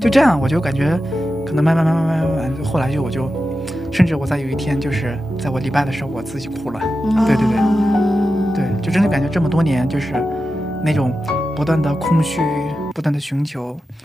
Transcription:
Already playing: C#4
0.02 D2 C#5
0.41 A2
0.79 F#3
1.12 C#4 A4
1.51 F#4
1.86 C#4
2.21 D2 C#5
2.62 A2
2.98 F#3
3.34 C#4 B4
3.74 E4
4.13 C#4
4.52 D2 A4
4.92 A2
5.30 F#3
5.68 C#4
6.07 E4
6.44 C#4
6.81 D2 A4 A5
7.23 F#3
7.57 C#4 G4 G5
7.94 A3 F#4 F#5
8.32 F#3
8.69 A2
9.03 D2 D4 D5
9.42 F#3
9.79 C#4
10.14 A3 F#4 F#5
10.53 F#3
10.92 A2
11.28 D2 C#5 C#6
11.67 F#3
12.04 C#4 B4 B5
12.38 A3 A4 A5
12.78 F#3

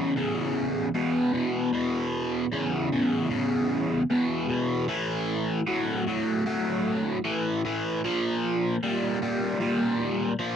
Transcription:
Already playing: E2 C#3
0.16 E2 C#3
0.94 E2 B2
1.33 E2 B2
1.73 E2 B2
2.52 E2 C#3
2.92 E2 C#3
3.30 E2 C#3
4.10 E2 B2
4.48 E2 B2
4.88 A2 E3
5.67 A2 F#3
6.07 A2 F#3
6.46 A2 F#3
7.25 A2 E3
7.65 A2 E3
8.04 A#2 F3
8.83 A#2 G3
9.22 A#2 G3
9.60 A#2 G3
10.39 A#2 F3

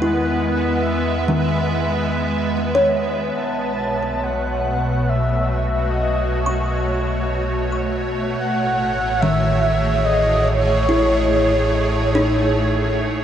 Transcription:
Already playing: E2 D#3 G#3 B3 B4 E5
0.00 E4 F#5
0.83 E5
1.28 D#3
2.75 C#5
3.35 B1 B2 A5
3.77 A3
4.23 F#5
4.76 F#4
5.09 E5
5.42 C#5
5.90 D#5
6.46 C#6
8.38 A1 A2 F#5
9.21 D#3 E5
9.36 G#4
10.05 D#5
10.48 C#5
10.89 E4
12.15 D#4

